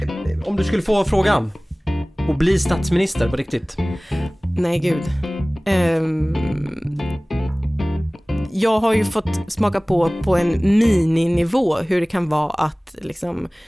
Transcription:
0.08 0.29 G3 medium
0.08 0.23 D4 medium
0.08 0.23 F4 medium
0.08 0.23 C5 loud
0.24 0.38 D#2 medium
0.24 muted clean electric guitar stroke soft
0.41 muted clean electric guitar stroke soft
0.57 0.70 D#2 medium
0.57 0.73 G3 medium
0.57 0.73 D4 medium
0.57 0.73 F4 medium
0.57 0.73 C5 medium
0.74 muted clean electric guitar stroke soft
0.90 muted clean electric guitar stroke soft
1.06 1.32 D2 medium
1.23 1.36 G3 medium
1.23 1.37 D4 medium
1.23 1.37 F4 medium
1.23 1.38 A#4 medium
1.38 muted clean electric guitar stroke soft
1.55 muted clean electric guitar stroke soft
1.71 muted fingered electric bass stroke soft
1.87 2.00 D#2 medium
1.87 2.02 G3 medium
1.87 2.02 D4 medium
1.87 2.02 F4 medium
1.87 2.02 A#4 medium
2.03 muted fingered electric bass stroke soft
2.19 2.32 D2 medium
2.19 2.33 G3 medium
2.19 2.34 D4 medium
2.19 2.34 F4 medium
2.19 2.34 A#4 medium
2.35 muted clean electric guitar stroke soft
2.50 2.64 C#2 medium
2.50 muted clean electric guitar stroke soft
2.65 2.93 D2 loud
2.65 2.85 F#3 medium
2.65 2.81 C4 medium
2.65 2.81 F4 loud
2.65 2.80 A4 medium
2.99 muted clean electric guitar stroke soft
3.15 3.28 C2 medium
3.15 3.30 F#3 medium
3.15 3.30 C4 medium
3.15 3.30 F4 medium
3.15 3.30 C5 medium
3.31 muted clean electric guitar stroke soft
3.48 muted clean electric guitar stroke soft
3.63 muted fingered electric bass stroke soft
3.78 3.92 F2 medium
3.78 3.94 F#3 medium
3.78 3.95 C4 medium
3.78 3.94 F4 medium
3.78 3.95 A4 medium
3.95 muted clean electric guitar stroke soft
3.95 muted fingered electric bass stroke soft
4.11 4.24 D2 medium
4.11 4.26 F#3 medium
4.11 4.27 C4 medium
4.11 4.27 F4 medium
4.11 4.27 A4 medium
4.27 muted clean electric guitar stroke soft
4.43 4.57 F2 medium
4.43 muted clean electric guitar stroke soft
4.57 muted clean electric guitar stroke soft
4.75 4.89 D3 loud
4.90 5.06 F#3 medium
4.90 5.06 C4 medium
4.90 5.06 F4 medium
4.90 5.06 C5 medium
5.07 5.20 C#2 medium
5.07 muted clean electric guitar stroke soft
5.23 5.43 F#3 medium
5.23 5.40 C4 medium
5.23 5.39 F4 medium
5.23 5.40 C5 medium
5.39 5.53 D2 medium
5.39 muted clean electric guitar stroke soft
5.56 muted clean electric guitar stroke soft
5.71 5.84 F2 medium
5.71 5.87 F#3 medium
5.71 5.87 C4 medium
5.71 5.88 F4 medium
5.71 5.87 C5 medium
5.88 muted clean electric guitar stroke soft
6.05 muted clean electric guitar stroke soft
6.20 6.46 D2 medium
6.35 6.51 F#3 medium
6.35 6.51 C4 medium
6.35 6.52 F4 medium
6.35 6.52 A4 medium
6.52 6.65 D3 loud
6.52 muted clean electric guitar stroke soft
6.67 muted clean electric guitar stroke medium
6.85 6.98 D3 loud
6.99 7.14 D2 medium
6.99 7.15 F#3 medium
6.99 7.15 C4 medium
6.99 7.15 F4 medium
6.99 7.15 A4 medium
7.31 7.48 C2 medium
7.31 7.47 F#3 medium
7.31 7.46 C4 medium
7.31 7.47 F4 medium
7.31 7.47 A4 medium
7.48 7.62 C#2 medium
7.48 muted clean electric guitar stroke soft
7.63 7.78 D2 medium
7.63 muted clean electric guitar stroke soft
7.79 8.06 D#2 loud
7.79 8.00 G3 medium
7.79 7.96 D4 medium
7.79 7.96 F4 medium
7.79 7.96 A#4 medium
7.97 muted clean electric guitar stroke soft
8.14 muted clean electric guitar stroke soft
8.29 8.42 D2 medium
8.29 8.44 G3 medium
8.29 8.45 D4 medium
8.29 8.44 F4 medium
8.29 8.44 C5 medium
8.45 muted clean electric guitar stroke soft
8.62 muted clean electric guitar stroke medium
8.78 muted fingered electric bass stroke medium
8.93 9.07 G2 medium
8.93 9.08 G3 medium
8.93 9.08 D4 medium
8.93 9.09 F4 medium
8.93 9.09 A#4 medium
9.09 muted clean electric guitar stroke soft
9.09 muted fingered electric bass stroke soft
9.25 9.38 F2 medium
9.25 9.41 G3 medium
9.25 9.41 D4 medium
9.25 9.42 F4 medium
9.25 9.42 A#4 medium
9.42 muted clean electric guitar stroke soft
9.57 9.70 G2 medium
9.57 muted clean electric guitar stroke soft
9.74 muted clean electric guitar stroke soft
9.89 10.02 D#3 loud
10.05 10.21 G3 medium
10.05 10.21 D4 medium
10.05 10.21 F4 medium
10.05 10.21 C5 medium
10.21 10.34 D2 medium
10.21 muted clean electric guitar stroke soft
10.38 10.57 G3 medium
10.38 10.53 D4 medium
10.38 10.52 F4 medium
10.38 10.53 C5 medium
10.53 10.66 D#2 medium
10.53 muted clean electric guitar stroke soft
10.69 muted clean electric guitar stroke medium
10.84 10.99 D#2 medium
10.84 10.99 G3 soft
10.84 10.99 D4 medium
10.84 11.00 F4 medium
10.84 11.00 C5 medium
11.00 muted clean electric guitar stroke soft
11.16 muted clean electric guitar stroke soft
11.34 11.42 D2 medium

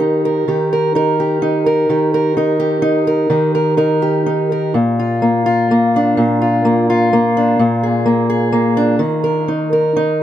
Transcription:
0.00 0.47 D#3 medium
0.00 0.95 D#4 medium
0.00 0.48 G4 medium
0.00 0.25 A#4 soft
0.25 0.72 A#4 soft
0.48 1.89 D#3 medium
0.48 1.19 G4 soft
0.73 0.96 A#4 soft
0.95 1.42 D#4 medium
0.95 1.66 A#4 medium
1.20 1.90 G4 soft
1.42 2.36 D#4 medium
1.66 2.14 A#4 medium
1.89 3.29 D#3 medium
1.89 2.59 G4 soft
2.14 2.37 A#4 medium
2.37 2.81 D#4 medium
2.37 3.07 A#4 medium
2.60 3.28 G4 medium
2.82 3.27 D#4 medium
3.07 3.54 A#4 medium
3.30 4.74 D#3 medium
3.30 4.01 G4 soft
3.55 3.77 A#4 soft
3.77 4.25 D#4 medium
3.77 4.50 A#4 medium
4.02 4.72 G4 medium
4.26 4.72 D#4 medium
4.52 4.72 A#4 soft
4.74 6.17 A#2 medium
4.99 5.46 F4 soft
5.22 5.71 A#3 medium
5.46 6.41 F4 medium
5.71 6.65 A#3 medium
5.96 7.37 D4 medium
6.17 7.58 A#2 medium
6.42 6.89 F4 medium
6.65 7.13 A#3 medium
6.90 7.57 F4 medium
7.13 7.86 A#3 medium
7.37 7.57 D4 medium
7.59 9.01 A#2 medium
7.83 8.28 G#4 soft
8.06 8.52 A#3 medium
8.30 8.98 G#4 medium
8.52 8.99 A#3 medium
8.77 8.98 D4 medium
8.99 10.23 D#3 medium
9.24 9.72 A#4 medium
9.48 9.95 D#4 medium
9.73 10.23 A#4 medium
9.96 10.23 D#4 medium

